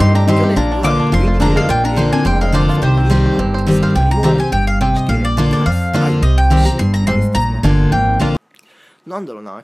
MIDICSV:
0, 0, Header, 1, 6, 480
1, 0, Start_track
1, 0, Key_signature, -3, "minor"
1, 0, Tempo, 282752
1, 959, Time_signature, 4, 2, 24, 8
1, 14206, End_track
2, 0, Start_track
2, 0, Title_t, "Mandolin"
2, 0, Program_c, 0, 25
2, 5, Note_on_c, 0, 84, 108
2, 252, Note_off_c, 0, 84, 0
2, 258, Note_on_c, 0, 82, 95
2, 466, Note_off_c, 0, 82, 0
2, 482, Note_on_c, 0, 84, 101
2, 926, Note_off_c, 0, 84, 0
2, 966, Note_on_c, 0, 82, 105
2, 1429, Note_off_c, 0, 82, 0
2, 1436, Note_on_c, 0, 86, 113
2, 1922, Note_off_c, 0, 86, 0
2, 1928, Note_on_c, 0, 84, 103
2, 2368, Note_off_c, 0, 84, 0
2, 2406, Note_on_c, 0, 82, 104
2, 2658, Note_off_c, 0, 82, 0
2, 2665, Note_on_c, 0, 77, 103
2, 2880, Note_off_c, 0, 77, 0
2, 2887, Note_on_c, 0, 79, 116
2, 3117, Note_off_c, 0, 79, 0
2, 3137, Note_on_c, 0, 82, 108
2, 3579, Note_off_c, 0, 82, 0
2, 3609, Note_on_c, 0, 80, 114
2, 3840, Note_off_c, 0, 80, 0
2, 3847, Note_on_c, 0, 79, 107
2, 4087, Note_off_c, 0, 79, 0
2, 4094, Note_on_c, 0, 77, 94
2, 4301, Note_off_c, 0, 77, 0
2, 4325, Note_on_c, 0, 74, 99
2, 4766, Note_off_c, 0, 74, 0
2, 4799, Note_on_c, 0, 72, 91
2, 6424, Note_off_c, 0, 72, 0
2, 6494, Note_on_c, 0, 77, 77
2, 6702, Note_off_c, 0, 77, 0
2, 6715, Note_on_c, 0, 79, 103
2, 6974, Note_off_c, 0, 79, 0
2, 6981, Note_on_c, 0, 82, 95
2, 7177, Note_off_c, 0, 82, 0
2, 7197, Note_on_c, 0, 82, 88
2, 7434, Note_off_c, 0, 82, 0
2, 7463, Note_on_c, 0, 80, 92
2, 7675, Note_off_c, 0, 80, 0
2, 7681, Note_on_c, 0, 79, 108
2, 7916, Note_off_c, 0, 79, 0
2, 7932, Note_on_c, 0, 77, 93
2, 8142, Note_off_c, 0, 77, 0
2, 8164, Note_on_c, 0, 79, 85
2, 8398, Note_off_c, 0, 79, 0
2, 8425, Note_on_c, 0, 75, 74
2, 8629, Note_off_c, 0, 75, 0
2, 8639, Note_on_c, 0, 77, 94
2, 8902, Note_off_c, 0, 77, 0
2, 8905, Note_on_c, 0, 74, 100
2, 9348, Note_off_c, 0, 74, 0
2, 9382, Note_on_c, 0, 74, 85
2, 9607, Note_on_c, 0, 77, 97
2, 9611, Note_off_c, 0, 74, 0
2, 10289, Note_off_c, 0, 77, 0
2, 10569, Note_on_c, 0, 75, 112
2, 10827, Note_on_c, 0, 79, 99
2, 10829, Note_off_c, 0, 75, 0
2, 11271, Note_off_c, 0, 79, 0
2, 11296, Note_on_c, 0, 82, 101
2, 11508, Note_off_c, 0, 82, 0
2, 11529, Note_on_c, 0, 84, 110
2, 11765, Note_off_c, 0, 84, 0
2, 11777, Note_on_c, 0, 82, 104
2, 11993, Note_off_c, 0, 82, 0
2, 12000, Note_on_c, 0, 84, 105
2, 12449, Note_off_c, 0, 84, 0
2, 12471, Note_on_c, 0, 82, 114
2, 12925, Note_off_c, 0, 82, 0
2, 12968, Note_on_c, 0, 80, 87
2, 13438, Note_off_c, 0, 80, 0
2, 13445, Note_on_c, 0, 79, 101
2, 13891, Note_off_c, 0, 79, 0
2, 13926, Note_on_c, 0, 77, 90
2, 14206, Note_off_c, 0, 77, 0
2, 14206, End_track
3, 0, Start_track
3, 0, Title_t, "Five-string banjo"
3, 0, Program_c, 1, 105
3, 0, Note_on_c, 1, 60, 63
3, 0, Note_on_c, 1, 67, 58
3, 233, Note_off_c, 1, 67, 0
3, 254, Note_on_c, 1, 67, 57
3, 435, Note_off_c, 1, 60, 0
3, 480, Note_on_c, 1, 60, 69
3, 717, Note_off_c, 1, 67, 0
3, 737, Note_on_c, 1, 67, 67
3, 959, Note_off_c, 1, 60, 0
3, 960, Note_off_c, 1, 67, 0
3, 963, Note_on_c, 1, 65, 59
3, 1217, Note_on_c, 1, 62, 53
3, 1446, Note_on_c, 1, 70, 49
3, 1643, Note_off_c, 1, 65, 0
3, 1672, Note_off_c, 1, 62, 0
3, 1693, Note_on_c, 1, 62, 60
3, 1901, Note_off_c, 1, 70, 0
3, 1921, Note_on_c, 1, 70, 59
3, 2169, Note_on_c, 1, 65, 52
3, 2351, Note_off_c, 1, 62, 0
3, 2392, Note_on_c, 1, 62, 70
3, 2601, Note_off_c, 1, 70, 0
3, 2647, Note_on_c, 1, 70, 63
3, 2829, Note_off_c, 1, 65, 0
3, 2871, Note_on_c, 1, 65, 63
3, 3076, Note_off_c, 1, 62, 0
3, 3103, Note_off_c, 1, 70, 0
3, 3123, Note_on_c, 1, 70, 57
3, 3346, Note_on_c, 1, 72, 49
3, 3556, Note_off_c, 1, 65, 0
3, 3610, Note_on_c, 1, 62, 57
3, 3786, Note_off_c, 1, 70, 0
3, 3812, Note_off_c, 1, 72, 0
3, 3832, Note_on_c, 1, 72, 65
3, 4087, Note_on_c, 1, 70, 53
3, 4269, Note_off_c, 1, 62, 0
3, 4293, Note_off_c, 1, 72, 0
3, 4313, Note_on_c, 1, 72, 58
3, 4569, Note_on_c, 1, 65, 60
3, 4748, Note_off_c, 1, 70, 0
3, 4789, Note_off_c, 1, 65, 0
3, 4793, Note_off_c, 1, 72, 0
3, 4796, Note_on_c, 1, 67, 64
3, 5047, Note_on_c, 1, 60, 58
3, 5274, Note_on_c, 1, 72, 53
3, 5478, Note_off_c, 1, 67, 0
3, 5529, Note_on_c, 1, 67, 50
3, 5708, Note_off_c, 1, 60, 0
3, 5757, Note_on_c, 1, 60, 63
3, 5958, Note_off_c, 1, 72, 0
3, 6014, Note_on_c, 1, 72, 62
3, 6189, Note_off_c, 1, 67, 0
3, 6216, Note_off_c, 1, 60, 0
3, 6236, Note_on_c, 1, 60, 61
3, 6479, Note_off_c, 1, 72, 0
3, 6500, Note_on_c, 1, 72, 56
3, 6716, Note_off_c, 1, 60, 0
3, 6720, Note_off_c, 1, 72, 0
3, 7211, Note_on_c, 1, 60, 59
3, 7220, Note_on_c, 1, 67, 61
3, 7254, Note_off_c, 1, 67, 0
3, 7316, Note_off_c, 1, 60, 0
3, 8172, Note_on_c, 1, 60, 66
3, 8183, Note_on_c, 1, 67, 67
3, 8217, Note_off_c, 1, 67, 0
3, 8278, Note_off_c, 1, 60, 0
3, 9127, Note_on_c, 1, 62, 58
3, 9137, Note_on_c, 1, 65, 51
3, 9140, Note_on_c, 1, 70, 58
3, 9237, Note_off_c, 1, 62, 0
3, 9240, Note_off_c, 1, 65, 0
3, 9243, Note_off_c, 1, 70, 0
3, 10092, Note_on_c, 1, 62, 68
3, 10103, Note_on_c, 1, 65, 67
3, 10103, Note_on_c, 1, 70, 62
3, 10201, Note_off_c, 1, 62, 0
3, 10203, Note_off_c, 1, 65, 0
3, 10205, Note_off_c, 1, 70, 0
3, 11054, Note_on_c, 1, 60, 58
3, 11067, Note_on_c, 1, 67, 54
3, 11101, Note_off_c, 1, 67, 0
3, 11163, Note_off_c, 1, 60, 0
3, 12013, Note_on_c, 1, 60, 65
3, 12021, Note_on_c, 1, 67, 59
3, 12055, Note_off_c, 1, 67, 0
3, 12122, Note_off_c, 1, 60, 0
3, 12975, Note_on_c, 1, 62, 54
3, 12981, Note_on_c, 1, 65, 61
3, 12988, Note_on_c, 1, 70, 57
3, 13082, Note_off_c, 1, 62, 0
3, 13086, Note_off_c, 1, 65, 0
3, 13088, Note_off_c, 1, 70, 0
3, 13934, Note_on_c, 1, 62, 61
3, 13946, Note_on_c, 1, 65, 68
3, 13947, Note_on_c, 1, 70, 67
3, 14042, Note_off_c, 1, 62, 0
3, 14045, Note_off_c, 1, 65, 0
3, 14048, Note_off_c, 1, 70, 0
3, 14206, End_track
4, 0, Start_track
4, 0, Title_t, "Resonator guitar played with a steel bar"
4, 0, Program_c, 2, 25
4, 0, Note_on_c, 2, 63, 89
4, 234, Note_off_c, 2, 63, 0
4, 250, Note_on_c, 2, 62, 70
4, 451, Note_off_c, 2, 62, 0
4, 458, Note_on_c, 2, 63, 78
4, 913, Note_off_c, 2, 63, 0
4, 957, Note_on_c, 2, 62, 82
4, 1403, Note_off_c, 2, 62, 0
4, 1427, Note_on_c, 2, 65, 90
4, 1877, Note_off_c, 2, 65, 0
4, 1900, Note_on_c, 2, 65, 83
4, 2354, Note_off_c, 2, 65, 0
4, 2368, Note_on_c, 2, 62, 74
4, 2617, Note_off_c, 2, 62, 0
4, 2644, Note_on_c, 2, 56, 78
4, 2855, Note_off_c, 2, 56, 0
4, 2862, Note_on_c, 2, 58, 82
4, 3104, Note_off_c, 2, 58, 0
4, 3127, Note_on_c, 2, 62, 80
4, 3574, Note_off_c, 2, 62, 0
4, 3618, Note_on_c, 2, 60, 79
4, 3823, Note_off_c, 2, 60, 0
4, 3834, Note_on_c, 2, 58, 79
4, 4070, Note_off_c, 2, 58, 0
4, 4103, Note_on_c, 2, 56, 73
4, 4305, Note_off_c, 2, 56, 0
4, 4316, Note_on_c, 2, 53, 69
4, 4761, Note_off_c, 2, 53, 0
4, 4796, Note_on_c, 2, 51, 71
4, 6422, Note_off_c, 2, 51, 0
4, 13458, Note_on_c, 2, 58, 83
4, 13898, Note_off_c, 2, 58, 0
4, 13937, Note_on_c, 2, 58, 74
4, 14206, Note_off_c, 2, 58, 0
4, 14206, End_track
5, 0, Start_track
5, 0, Title_t, "Steel-string acoustic guitar"
5, 0, Program_c, 3, 25
5, 5, Note_on_c, 3, 43, 94
5, 468, Note_on_c, 3, 51, 89
5, 481, Note_on_c, 3, 55, 96
5, 494, Note_on_c, 3, 60, 77
5, 500, Note_on_c, 3, 67, 100
5, 704, Note_off_c, 3, 67, 0
5, 718, Note_off_c, 3, 51, 0
5, 724, Note_on_c, 3, 67, 61
5, 725, Note_off_c, 3, 55, 0
5, 731, Note_off_c, 3, 60, 0
5, 757, Note_on_c, 3, 60, 54
5, 916, Note_off_c, 3, 43, 0
5, 945, Note_off_c, 3, 67, 0
5, 956, Note_on_c, 3, 46, 87
5, 961, Note_off_c, 3, 60, 0
5, 1414, Note_on_c, 3, 50, 96
5, 1428, Note_on_c, 3, 58, 101
5, 1442, Note_on_c, 3, 62, 99
5, 1455, Note_on_c, 3, 65, 107
5, 1870, Note_off_c, 3, 46, 0
5, 1882, Note_off_c, 3, 50, 0
5, 1889, Note_off_c, 3, 58, 0
5, 1896, Note_off_c, 3, 62, 0
5, 1903, Note_off_c, 3, 65, 0
5, 1904, Note_on_c, 3, 41, 86
5, 2374, Note_on_c, 3, 50, 93
5, 2385, Note_on_c, 3, 58, 90
5, 2397, Note_on_c, 3, 62, 89
5, 2412, Note_on_c, 3, 65, 94
5, 2823, Note_off_c, 3, 41, 0
5, 2842, Note_off_c, 3, 50, 0
5, 2847, Note_off_c, 3, 58, 0
5, 2853, Note_off_c, 3, 62, 0
5, 2861, Note_off_c, 3, 65, 0
5, 2865, Note_on_c, 3, 46, 85
5, 3333, Note_on_c, 3, 50, 91
5, 3350, Note_on_c, 3, 58, 100
5, 3360, Note_on_c, 3, 62, 88
5, 3373, Note_on_c, 3, 65, 103
5, 3784, Note_off_c, 3, 46, 0
5, 3800, Note_off_c, 3, 50, 0
5, 3809, Note_off_c, 3, 58, 0
5, 3814, Note_off_c, 3, 62, 0
5, 3818, Note_on_c, 3, 41, 87
5, 3821, Note_off_c, 3, 65, 0
5, 4286, Note_on_c, 3, 50, 86
5, 4298, Note_on_c, 3, 58, 94
5, 4310, Note_on_c, 3, 62, 98
5, 4320, Note_on_c, 3, 65, 101
5, 4740, Note_off_c, 3, 41, 0
5, 4757, Note_off_c, 3, 50, 0
5, 4763, Note_off_c, 3, 58, 0
5, 4769, Note_off_c, 3, 62, 0
5, 4774, Note_off_c, 3, 65, 0
5, 4783, Note_on_c, 3, 48, 84
5, 5256, Note_on_c, 3, 51, 95
5, 5268, Note_on_c, 3, 55, 102
5, 5280, Note_on_c, 3, 60, 98
5, 5288, Note_on_c, 3, 67, 108
5, 5704, Note_off_c, 3, 48, 0
5, 5722, Note_off_c, 3, 51, 0
5, 5729, Note_off_c, 3, 55, 0
5, 5734, Note_off_c, 3, 60, 0
5, 5738, Note_off_c, 3, 67, 0
5, 5756, Note_on_c, 3, 43, 90
5, 6221, Note_on_c, 3, 51, 85
5, 6240, Note_on_c, 3, 55, 93
5, 6249, Note_on_c, 3, 60, 95
5, 6257, Note_on_c, 3, 67, 101
5, 6671, Note_off_c, 3, 43, 0
5, 6686, Note_off_c, 3, 51, 0
5, 6695, Note_off_c, 3, 55, 0
5, 6700, Note_off_c, 3, 60, 0
5, 6703, Note_off_c, 3, 67, 0
5, 6712, Note_on_c, 3, 48, 74
5, 7180, Note_on_c, 3, 51, 98
5, 7194, Note_on_c, 3, 55, 100
5, 7208, Note_on_c, 3, 60, 91
5, 7215, Note_on_c, 3, 67, 104
5, 7418, Note_off_c, 3, 67, 0
5, 7433, Note_off_c, 3, 51, 0
5, 7438, Note_on_c, 3, 67, 65
5, 7440, Note_off_c, 3, 55, 0
5, 7447, Note_off_c, 3, 60, 0
5, 7472, Note_on_c, 3, 60, 45
5, 7630, Note_off_c, 3, 48, 0
5, 7661, Note_off_c, 3, 67, 0
5, 7675, Note_on_c, 3, 43, 89
5, 7678, Note_off_c, 3, 60, 0
5, 8134, Note_off_c, 3, 43, 0
5, 8160, Note_on_c, 3, 48, 90
5, 8618, Note_off_c, 3, 48, 0
5, 8638, Note_on_c, 3, 46, 88
5, 9118, Note_on_c, 3, 50, 96
5, 9137, Note_on_c, 3, 58, 102
5, 9145, Note_on_c, 3, 62, 92
5, 9154, Note_on_c, 3, 65, 105
5, 9556, Note_off_c, 3, 46, 0
5, 9578, Note_off_c, 3, 50, 0
5, 9587, Note_off_c, 3, 58, 0
5, 9592, Note_off_c, 3, 62, 0
5, 9596, Note_off_c, 3, 65, 0
5, 9606, Note_on_c, 3, 41, 85
5, 10074, Note_on_c, 3, 50, 83
5, 10088, Note_on_c, 3, 58, 89
5, 10096, Note_on_c, 3, 62, 103
5, 10108, Note_on_c, 3, 65, 113
5, 10521, Note_off_c, 3, 41, 0
5, 10537, Note_off_c, 3, 50, 0
5, 10544, Note_off_c, 3, 58, 0
5, 10548, Note_off_c, 3, 62, 0
5, 10554, Note_off_c, 3, 65, 0
5, 10570, Note_on_c, 3, 48, 80
5, 11039, Note_on_c, 3, 51, 85
5, 11051, Note_on_c, 3, 55, 109
5, 11062, Note_on_c, 3, 60, 104
5, 11074, Note_on_c, 3, 67, 106
5, 11274, Note_off_c, 3, 67, 0
5, 11287, Note_off_c, 3, 51, 0
5, 11293, Note_off_c, 3, 55, 0
5, 11294, Note_on_c, 3, 67, 58
5, 11299, Note_off_c, 3, 60, 0
5, 11331, Note_on_c, 3, 60, 46
5, 11484, Note_off_c, 3, 48, 0
5, 11514, Note_off_c, 3, 67, 0
5, 11528, Note_on_c, 3, 43, 90
5, 11532, Note_off_c, 3, 60, 0
5, 11985, Note_off_c, 3, 43, 0
5, 12003, Note_on_c, 3, 44, 93
5, 12462, Note_off_c, 3, 44, 0
5, 12485, Note_on_c, 3, 46, 87
5, 12957, Note_on_c, 3, 50, 106
5, 12973, Note_on_c, 3, 58, 99
5, 12987, Note_on_c, 3, 62, 106
5, 12995, Note_on_c, 3, 65, 104
5, 13400, Note_off_c, 3, 46, 0
5, 13419, Note_off_c, 3, 50, 0
5, 13427, Note_off_c, 3, 58, 0
5, 13434, Note_off_c, 3, 62, 0
5, 13438, Note_off_c, 3, 65, 0
5, 13449, Note_on_c, 3, 41, 85
5, 13911, Note_on_c, 3, 50, 88
5, 13924, Note_on_c, 3, 58, 84
5, 13940, Note_on_c, 3, 62, 92
5, 13949, Note_on_c, 3, 65, 96
5, 14148, Note_off_c, 3, 65, 0
5, 14162, Note_off_c, 3, 50, 0
5, 14169, Note_off_c, 3, 58, 0
5, 14176, Note_off_c, 3, 62, 0
5, 14206, Note_off_c, 3, 41, 0
5, 14206, End_track
6, 0, Start_track
6, 0, Title_t, "Upright bass"
6, 0, Program_c, 4, 32
6, 0, Note_on_c, 4, 43, 70
6, 713, Note_off_c, 4, 43, 0
6, 945, Note_on_c, 4, 34, 86
6, 1666, Note_off_c, 4, 34, 0
6, 1903, Note_on_c, 4, 29, 86
6, 2623, Note_off_c, 4, 29, 0
6, 2859, Note_on_c, 4, 34, 83
6, 3581, Note_off_c, 4, 34, 0
6, 3820, Note_on_c, 4, 29, 88
6, 4542, Note_off_c, 4, 29, 0
6, 4780, Note_on_c, 4, 36, 94
6, 5502, Note_off_c, 4, 36, 0
6, 5746, Note_on_c, 4, 31, 86
6, 6467, Note_off_c, 4, 31, 0
6, 6709, Note_on_c, 4, 36, 83
6, 7429, Note_off_c, 4, 36, 0
6, 7670, Note_on_c, 4, 31, 78
6, 8391, Note_off_c, 4, 31, 0
6, 8630, Note_on_c, 4, 34, 86
6, 9352, Note_off_c, 4, 34, 0
6, 9606, Note_on_c, 4, 41, 72
6, 10323, Note_off_c, 4, 41, 0
6, 10560, Note_on_c, 4, 36, 95
6, 11280, Note_off_c, 4, 36, 0
6, 11527, Note_on_c, 4, 31, 89
6, 12244, Note_off_c, 4, 31, 0
6, 12481, Note_on_c, 4, 34, 87
6, 12841, Note_off_c, 4, 34, 0
6, 12958, Note_on_c, 4, 31, 93
6, 13369, Note_off_c, 4, 31, 0
6, 13437, Note_on_c, 4, 32, 78
6, 13848, Note_off_c, 4, 32, 0
6, 13916, Note_on_c, 4, 34, 80
6, 14206, Note_off_c, 4, 34, 0
6, 14206, End_track
0, 0, End_of_file